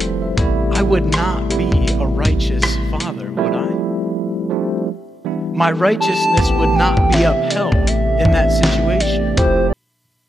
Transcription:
Already playing: F1 F3 G3 A3 C4 E4 F4 A4 B4
0.00 C5, closed hi-hat
0.22 E5
0.37 A1 C3 G3 A3 B3 E4, kick, closed hi-hat
0.75 closed hi-hat
1.12 cross-stick, closed hi-hat
1.49 C3 G3 A3 B3 E4, closed hi-hat
1.72 A1, kick
1.88 closed hi-hat
2.25 A1, kick, closed hi-hat
2.62 cross-stick, closed hi-hat
3.00 closed hi-hat
3.37 F3 G3 A3 C4 E4
4.50 F3 G3 A3 C4 D4
5.25 E3 G3 B3 D4 E4
5.63 A4
6.00 G4 A5
6.22 D4
6.37 A1 C3 E3 A3 B3 C4 G4, kick, closed hi-hat
6.75 G5
6.97 A1, kick
7.12 E5, snare, closed hi-hat
7.50 D5, closed hi-hat
7.72 A1, kick
7.87 E5, closed hi-hat
8.25 A1 E3 A3 B3 C4 D4, kick
8.63 snare
9.00 D5, closed hi-hat
9.37 F1 F3 A3 C4 E4 G4 A4 C5, kick, closed hi-hat
9.70 D5

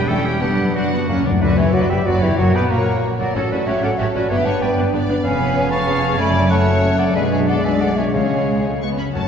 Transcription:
Already playing: E1 B2 G3 B3 D4 G4 B4 D5 G5
0.01 B5
0.08 E2 G3 A3 C#4 E4 A4 G5
0.18 E3
0.25 G3 C#4 G4
0.34 G4
0.40 F#1 F#2 G3 B3 D4 G4 F#5
0.50 F#3
0.59 B3
0.67 B4
0.74 F#3 D4 F#4 D5 F#5
0.84 B4
0.93 B3 B5
1.01 D6
1.06 F#2 A#3 C#4 F#5
1.17 F#2 C#3
1.24 F#2 D4 A#4 D5 F#5
1.31 F#2 A#4
1.41 D2 B2 D3 D4 F#4 B4 D5
1.50 D4
1.56 E1 E2 E3 E4 F#4 G4 C#5 E5
1.66 B4
1.72 F#1 F#2 F#3 F#4 B4 D5 F#5
1.82 F#5
1.89 G1 G2 G3 G4 B4 E5 G5 B5
1.99 F#5
2.05 F#1 F#2 F#3 F#4 B4 D5 F#5
2.14 B4
2.21 E1 E2 E3 E4 F#4 G4 C#5 E5
2.31 D4
2.38 F#1 F#2 A#2 F#3 F#4 A#4 C#5 F#5
2.47 C#4
2.54 B1 B2 B3 F#4 B4 D5 G5 B5
2.69 A#1 A#2 A#3 F#4 A#4 C#5 F#5 A#5
2.80 F#5
2.88 C#6
2.95 F#5
3.03 C#5
3.12 F#4
3.18 F#1 F#2 F#3 C#4 F#4 A#4 D5 F#5
3.27 A#3
3.34 A1 A2 F#3 C#4 F#4 A4 C#5
3.43 C#4
3.50 A1 A2 C#4 F#4 B4 D5
3.59 C#5
3.67 A1 A2 C#4 F#4 G4 C#5 E5
3.75 F#5
3.82 A1 A2 C#4 F#4 A4 D5 F#5 C#6
3.91 F#5
3.98 A1 A2 C#4 F#4 G4 A4 C#5 E5
4.07 F#4
4.14 A1 A2 C#4 F#4 B4 D5
4.23 A3
4.30 G1 G2 B3 D4 G4 B4 C#5 E5
4.39 B3
4.45 G1 G2 B3 D4 C#5 F#5 A5
4.54 D5
4.61 G1 G2 B3 D4 B4 D5 G5
4.71 D5
4.77 G1 G2 B3 D4 D6
4.86 D5
4.92 G1 G2 B3 D4 B4 D5
5.01 D5
5.08 G1 G2 B3 D4
5.17 B3
5.23 F1 F2 B3 C#4 B4 C#5 F5 G#5
5.33 G#3
5.40 C#4
5.56 G#4
5.64 C#5
5.71 F5 A5 B5 C#6
5.87 G#4
5.96 B4
6.12 G#3
6.18 F#1 F#2 A3 C#4 A4 D5 G#5 B5
6.28 F#3
6.44 A4
6.50 A3 C#4 F#4 C#5 F#5 A5
6.60 C#5
6.76 C#5
6.84 F#4
6.91 A4
6.98 C#4 A4 D5 F#5
7.08 F#3
7.15 B1 B2 G#3 D4 G#4 B4 D5
7.24 G#3
7.31 D4 G#4 C#5 E5
7.40 G#4
7.47 A4 D5 F#5
7.56 D5
7.64 B4 E5 G#5
7.72 D5
7.80 G#4 A4 D5 F#5
7.89 D4
7.96 G#3 G#4 C#5 E5
8.06 B3
8.13 C#2 C#3 G#3 C#4 G#4 C#5 F5
8.22 C#4
8.31 G#4
8.40 C#4
8.49 G#3
8.57 G#5
8.65 A3 C#5
8.73 G#5
8.82 B3 C#5 C#6
8.90 G#4
8.97 F#2 C#4 B5
9.02 A3
9.06 G#3 C#4
9.11 F#2 A3 C#4 F#4 C#5 F#5 A5
9.15 F#1 F#2 F#3 C#4 F#4 A4 A5 C#6

